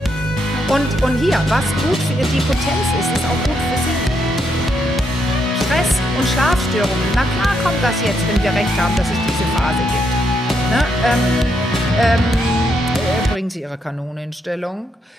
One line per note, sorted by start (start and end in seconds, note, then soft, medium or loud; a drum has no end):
0.05 0.32 G#1 medium
0.05 0.33 G#2 medium
0.05 0.34 D#3 medium
0.05 1.87 B4 medium
0.05 kick loud
0.05 open hi-hat medium
0.37 0.63 G#1 medium
0.37 0.66 G#2 medium
0.37 0.66 D#3 medium
0.37 0.66 G#3 medium
0.37 open hi-hat medium
0.67 1.21 G#1 medium
0.67 0.96 G#2 medium
0.67 0.96 D#3 medium
0.67 snare loud
0.67 open hi-hat medium
0.99 1.27 G#2 medium
0.99 1.27 D#3 medium
0.99 kick medium
0.99 open hi-hat medium
1.29 1.56 G#1 medium
1.29 1.58 G#2 medium
1.29 1.58 D#3 medium
1.29 snare medium
1.46 snare medium
1.59 1.86 F#1 medium
1.59 1.90 G#2 medium
1.59 1.90 D#3 medium
1.59 1.90 G#3 medium
1.77 snare medium
1.90 2.17 G#2 medium
1.90 2.20 G#2 medium
1.90 2.20 D#3 medium
1.90 snare medium
2.22 2.54 D#2 medium
2.22 2.51 G#2 medium
2.22 2.51 D#3 medium
2.22 snare medium
2.39 snare medium
2.51 2.95 E1 medium
2.51 3.14 E2 medium
2.51 3.15 B2 medium
2.51 4.96 E4 medium
2.51 4.96 B4 medium
2.51 4.96 F#5 medium
2.51 2.97 G#5 loud
2.51 kick loud
2.51 crash loud
2.56 3.16 E3 loud
2.97 3.43 F#5 loud
3.14 3.36 E1 medium
3.14 3.45 E2 medium
3.14 3.45 B2 medium
3.14 3.46 E3 medium
3.14 snare loud
3.14 open hi-hat medium
3.44 3.67 E1 medium
3.44 3.75 E2 medium
3.44 3.76 B2 medium
3.44 3.76 E3 loud
3.44 3.93 F#5 loud
3.44 kick medium
3.76 3.97 E1 loud
3.76 4.37 E2 loud
3.76 4.37 B2 loud
3.76 4.38 E3 loud
3.76 open hi-hat medium
3.93 4.04 E5 loud
4.04 4.28 B1 medium
4.04 4.67 E5 medium
4.04 kick medium
4.38 4.59 E1 medium
4.38 4.67 E2 medium
4.38 4.68 B2 medium
4.38 4.68 E3 medium
4.38 snare loud
4.38 open hi-hat medium
4.67 4.89 C#2 medium
4.67 4.97 E2 medium
4.67 4.97 B2 medium
4.67 4.97 E3 medium
4.67 4.99 C#5 medium
4.67 kick medium
4.97 5.41 B1 medium
4.97 5.59 B2 medium
4.97 5.59 F#3 medium
4.97 7.41 B3 medium
4.97 5.60 B3 loud
4.97 7.41 F#4 medium
4.97 7.41 C#5 loud
4.97 5.07 D#5 medium
4.97 kick loud
4.97 open hi-hat medium
5.28 5.86 D#5 medium
5.60 5.82 B1 medium
5.60 5.90 B2 medium
5.60 5.91 F#3 loud
5.60 5.91 B3 loud
5.60 snare loud
5.60 open hi-hat medium
5.91 6.12 B1 medium
5.91 6.20 B2 medium
5.91 6.21 F#3 medium
5.91 6.21 B3 loud
5.91 kick loud
6.21 6.43 B1 medium
6.21 6.82 B2 loud
6.21 6.83 F#3 loud
6.21 6.83 B3 loud
6.21 open hi-hat medium
6.52 6.73 F#2 loud
6.52 kick medium
6.83 7.04 B1 medium
6.83 7.13 B2 medium
6.83 7.13 F#3 medium
6.83 7.14 B3 loud
6.83 snare loud
6.83 open hi-hat medium
7.14 7.35 G#1 medium
7.14 7.43 B2 medium
7.14 7.43 F#3 loud
7.14 7.43 B3 loud
7.14 kick medium
7.43 7.86 A1 loud
7.43 8.04 A2 medium
7.43 8.05 E3 loud
7.43 9.57 A3 medium
7.43 8.05 A3 medium
7.43 9.57 E4 medium
7.43 9.57 B4 medium
7.43 7.89 C#5 medium
7.43 kick loud
7.43 open hi-hat medium
7.89 8.37 E5 medium
8.05 8.26 A1 medium
8.05 8.35 A2 medium
8.05 8.36 E3 loud
8.05 8.37 A3 loud
8.05 snare loud
8.05 open hi-hat medium
8.35 8.57 A1 medium
8.35 8.66 A2 medium
8.35 8.67 E3 medium
8.35 8.67 A3 medium
8.35 8.66 F#5 loud
8.35 kick loud
8.66 8.88 A1 loud
8.66 9.26 A2 loud
8.66 9.27 E3 loud
8.66 9.28 A3 loud
8.66 9.12 G#5 loud
8.66 open hi-hat medium
8.97 9.18 E2 medium
8.97 kick medium
9.13 9.58 A5 loud
9.27 9.48 C#2 loud
9.27 9.56 A2 medium
9.27 9.57 E3 medium
9.27 9.57 A3 loud
9.27 snare loud
9.27 open hi-hat medium
9.58 9.79 B1 medium
9.58 9.87 B2 loud
9.58 9.88 F#3 loud
9.58 12.31 B3 medium
9.58 9.90 B3 loud
9.58 12.31 F#4 medium
9.58 12.31 C#5 medium
9.58 10.50 G#5 loud
9.58 kick loud
9.88 10.31 B1 loud
9.88 10.48 B2 medium
9.88 10.49 F#3 medium
9.88 10.50 B3 loud
9.88 open hi-hat medium
10.49 10.71 B1 medium
10.49 10.79 B2 medium
10.49 10.80 F#3 loud
10.49 10.81 B3 loud
10.49 10.82 F#5 loud
10.49 snare loud
10.49 open hi-hat medium
10.80 11.02 B1 medium
10.80 11.09 B2 medium
10.80 11.10 F#3 medium
10.80 11.11 B3 medium
10.80 12.00 D#5 medium
10.80 kick loud
11.10 11.32 B1 loud
11.10 11.71 B2 medium
11.10 11.71 F#3 loud
11.10 11.73 B3 loud
11.10 open hi-hat medium
11.41 11.63 F#2 medium
11.41 12.02 B2 medium
11.41 12.02 F#3 medium
11.41 13.37 B3 medium
11.41 kick medium
11.72 11.93 B1 medium
11.72 12.01 B2 medium
11.72 12.02 F#3 medium
11.72 12.03 B3 medium
11.72 snare medium
11.88 high tom medium
12.02 12.24 F#2 medium
12.02 12.31 B2 medium
12.02 12.32 F#3 loud
12.02 13.37 B3 medium
12.02 mid tom medium
12.18 floor tom medium
12.33 12.75 E1 medium
12.33 12.93 E2 medium
12.33 12.94 B2 loud
12.33 12.95 E3 loud
12.33 13.37 E4 medium
12.33 13.37 B4 medium
12.33 13.37 F#5 medium
12.33 12.80 G#5 loud
12.33 kick loud
12.33 crash loud
12.80 13.24 F#5 loud
12.94 13.15 E1 medium
12.94 13.23 E2 loud
12.94 13.24 B2 medium
12.94 13.25 E3 medium
12.94 snare loud
12.94 open hi-hat medium
13.24 13.37 E1 medium
13.24 13.37 E2 medium
13.24 13.37 B2 medium
13.24 13.37 E3 medium
13.24 13.37 F#5 loud
13.24 kick medium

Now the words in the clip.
Ja. Und, und hier, was gut für die Potenz ist, ist auch gut für Sie. Stress und Schlafstörungen. Na klar kommt das jetzt, wenn wir recht haben, dass es diese Phase gibt. Ne? Ähm, hm. ähm, äh, bringen Sie Ihre Kanone in Stellung.